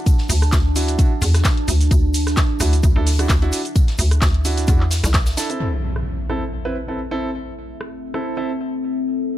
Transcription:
Already playing: ambient pad D4 F#4 E5 A5
0.06 kick, closed hi-hat, shaker
0.18 snare
0.29 fm bass D2, open hi-hat, shaker
0.42 cross-stick, shaker
0.52 fm bass D2, kick, snare, clap, closed hi-hat, shaker
0.76 grand piano D4 E4 F#4, open hi-hat, shaker
0.87 snare, closed hi-hat, shaker
0.99 grand piano D4 E4 F#4, kick, closed hi-hat, shaker
1.22 fm bass E2, snare, open hi-hat, shaker
1.34 cross-stick, snare, closed hi-hat, shaker
1.45 kick, snare, clap, closed hi-hat, shaker
1.57 closed hi-hat
1.68 fm bass D2, open hi-hat, shaker
1.80 snare, closed hi-hat, shaker
1.91 fm bass D2, kick, closed hi-hat, shaker
2.14 open hi-hat, shaker
2.27 cross-stick, snare, shaker
2.37 kick, snare, clap, closed hi-hat, shaker
2.60 fm bass D2, grand piano D4 E4 F#4, cross-stick, open hi-hat, shaker
2.73 snare, closed hi-hat, shaker
2.83 fm bass D2, kick, closed hi-hat, shaker
2.96 fm bass D2, grand piano D4 E4 A4
3.07 snare, open hi-hat, shaker
3.19 grand piano D4 E4 F#4, cross-stick, closed hi-hat, shaker
3.29 fm bass D2, kick, snare, clap, closed hi-hat, shaker
3.42 grand piano D4 E4 F#4, closed hi-hat
3.52 open hi-hat, shaker
3.65 closed hi-hat, shaker
3.76 kick, closed hi-hat, shaker
3.88 snare, closed hi-hat
3.98 fm bass D2, open hi-hat, shaker
4.11 cross-stick, closed hi-hat, shaker
4.21 fm bass D2, kick, snare, clap, closed hi-hat, shaker
4.34 closed hi-hat
4.45 grand piano D4 E4 F#4, open hi-hat, shaker
4.57 snare, closed hi-hat, shaker
4.67 fm bass E2, grand piano D4 E4 F#4, kick, closed hi-hat, shaker
4.80 clap
4.91 snare, open hi-hat, shaker
5.04 fm bass C2, cross-stick, snare, closed hi-hat, shaker
5.13 kick, snare, clap, closed hi-hat, shaker
5.26 snare, closed hi-hat, shaker
5.37 grand piano D4 E4 A4, snare, open hi-hat, shaker
5.50 grand piano C4 E4 A4, closed hi-hat, shaker
5.60 ambient pad C4, crash, impact
5.86 ambient pad A4
5.96 cross-stick
6.30 grand piano C4 E4 A4, cross-stick
6.65 grand piano C4 E4 B4
6.88 grand piano C4 E4 A4
7.11 grand piano C4 E4 A4
7.81 cross-stick
8.14 grand piano C4 E4 A4, cross-stick
8.37 grand piano C4 E4 A4

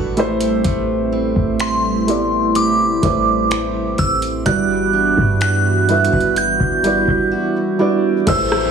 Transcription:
Already playing: 808-style bass A1, analog synth pad D3 G3 A3 F#5, steel-string acoustic guitar G3 B3 F#4 A4, felt piano G3 D4 F#4 A4 B4
0.17 analog synth pad C3 C4 E4, steel-string acoustic guitar A3, felt piano A3 E4 G4 B4 C5, closed hi-hat
0.41 closed hi-hat
0.64 808-style bass A1, steel-string acoustic guitar A3, kick, closed hi-hat
1.12 steel-string acoustic guitar C4
1.36 808-style bass A1, kick
1.60 steel-string acoustic guitar G4, synth bell C6, finger snap, closed hi-hat
2.07 felt piano A3 B3 E4 G4 D5, closed hi-hat
2.55 steel-string acoustic guitar G4, synth bell D6, closed hi-hat
3.02 808-style bass A1, felt piano A3 E4 G4 B4 C5, steel-string acoustic guitar B4, kick, closed hi-hat
3.50 steel-string acoustic guitar G4, finger snap, closed hi-hat
3.98 808-style bass A1, steel-string acoustic guitar C4, synth bell E6, kick, closed hi-hat
4.22 closed hi-hat
4.46 808-style bass G1, analog synth pad E3 B3 D4 F#4, felt piano G3 E4 F#4 B4 D5, steel-string acoustic guitar G3, synth bell F#6, kick, closed hi-hat
4.93 steel-string acoustic guitar D4
5.17 808-style bass G2, kick
5.41 steel-string acoustic guitar F#4, synth bell F#6, finger snap, closed hi-hat
5.88 felt piano G3 E4 F#4 B4 E5, steel-string acoustic guitar A4, closed hi-hat
6.05 closed hi-hat
6.12 808-style bass G1, steel-string acoustic guitar B4, kick
6.21 closed hi-hat
6.36 analog synth pad E4, steel-string acoustic guitar F#4, synth bell G6, closed hi-hat
6.60 808-style bass G1, kick
6.84 felt piano G3 E4 F#4 B4 D5, steel-string acoustic guitar B4, closed hi-hat
7.08 808-style bass G1, kick
7.32 steel-string acoustic guitar F#4
7.79 felt piano G3 E4 F#4 B4 D5, steel-string acoustic guitar D4
8.27 808-style bass A1, analog synth pad E3 G3 A3 C4 G4, felt piano A3 E4 G4 B4 C5, steel-string acoustic guitar A3, synth bell E6, kick, closed hi-hat, downlifter
8.51 steel-string acoustic guitar G4, cross-stick

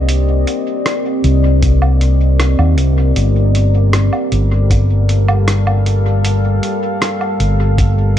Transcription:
Already playing: fingered electric bass C2, ambient pad C4 G4 A#4 D5 D#5
0.09 closed hi-hat
0.47 closed hi-hat
0.86 cross-stick, closed hi-hat
1.24 fingered electric bass C2, closed hi-hat
1.63 kick, closed hi-hat
1.82 low woodblock
2.01 closed hi-hat
2.40 cross-stick, closed hi-hat
2.59 fingered electric bass D#2, low woodblock
2.78 fingered electric bass C2, closed hi-hat
3.16 fingered electric bass G1, ambient pad G3, closed hi-hat
3.55 closed hi-hat
3.92 ambient pad A4, cross-stick, closed hi-hat
4.13 low woodblock
4.32 fingered electric bass G1, closed hi-hat
4.44 ambient pad F5
4.70 kick, closed hi-hat
5.09 closed hi-hat
5.28 low woodblock
5.48 cross-stick, closed hi-hat
5.67 low woodblock
5.86 closed hi-hat
6.25 closed hi-hat
6.63 closed hi-hat
7.02 cross-stick, closed hi-hat
7.21 low woodblock
7.40 fingered electric bass G1, closed hi-hat
7.78 kick, closed hi-hat

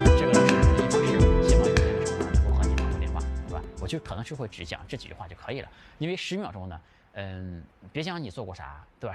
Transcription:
Already playing: ambient pad C3 G3 E4 G4, grand piano G3 C4 E4 B4 C5
0.05 nylon-string guitar B4, kick, high bongo, shaker
0.33 grand piano G3 C4 E4 B4, high bongo, shaker
0.47 grand piano G3 C4 E4 C5, finger snap, shaker
0.63 kick, shaker
0.77 high bongo, shaker
0.91 nylon-string guitar A4, shaker
1.06 nylon-string guitar C5, high bongo, shaker
1.16 sub bass F1, ambient pad C3 F3 A3, grand piano F3 C4, kick, shaker
1.21 grand piano E4 A4, nylon-string guitar B4
1.48 sub bass A1, high bongo, shaker
1.64 nylon-string guitar A4, shaker
1.77 finger snap, kick, high bongo, shaker
2.06 nylon-string guitar G4, shaker
2.20 high bongo, shaker
2.34 sub bass C2, kick, shaker
2.49 high bongo
2.61 grand piano F3 C4 E4 A4, shaker
2.76 grand piano F3 C4 E4 C5, nylon-string guitar G4, finger snap, shaker
2.91 kick, high bongo, shaker
3.07 shaker
3.20 nylon-string guitar G4, high bongo, shaker
3.36 shaker
3.45 sub bass G1, grand piano G3 C4, ambient pad G3 D4, kick, shaker
3.50 grand piano F4 A4, nylon-string guitar A4
3.64 high bongo
3.76 sub bass C2, shaker
3.92 high bongo, shaker
4.05 finger snap, kick, shaker
4.34 high bongo, shaker
4.50 shaker
4.62 sub bass G1, kick, high bongo, shaker
4.78 shaker
4.88 grand piano G3 C4, shaker
4.92 grand piano F4 B4
5.07 finger snap, high bongo, shaker
5.20 kick, shaker
5.35 high bongo, shaker
5.49 shaker
5.64 shaker

